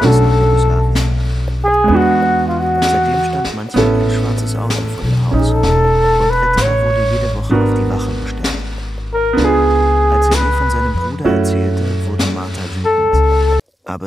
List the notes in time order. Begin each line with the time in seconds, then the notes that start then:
0.01 B1 A3 C#4 D4, brush sweep, snare
0.05 F#4 A4
0.95 brush sweep, snare, hi-hat pedal
1.64 G#4
1.84 G#3
1.88 E2 B3 D4, brush sweep
1.94 F#4
2.48 F4
2.60 F#4
2.82 brush sweep, snare, hi-hat pedal
3.44 muted upright bass stroke, snare
3.74 A1 B3 C#4 E4, brush sweep, snare
3.78 A4
4.70 brush sweep, snare, hi-hat pedal
5.02 B1
5.31 A#1 C#4 D#4
5.39 A4
5.63 E1, brush sweep, snare
6.30 B4
6.56 A1, brush sweep, snare, hi-hat pedal
6.62 C#5
7.50 G#1 B3 D4 F#4 A#4, brush sweep
8.44 brush sweep, snare, hi-hat pedal
9.14 A#4
9.33 C#2 B3 D4
9.38 F4, brush sweep, snare
9.44 G#4
10.31 B4, brush sweep, snare, hi-hat pedal
10.94 F2
11.25 F#2 A3 C#4 E4 F#4, brush sweep
12.19 brush sweep, snare, hi-hat pedal
12.85 A4
13.12 C#2, brush sweep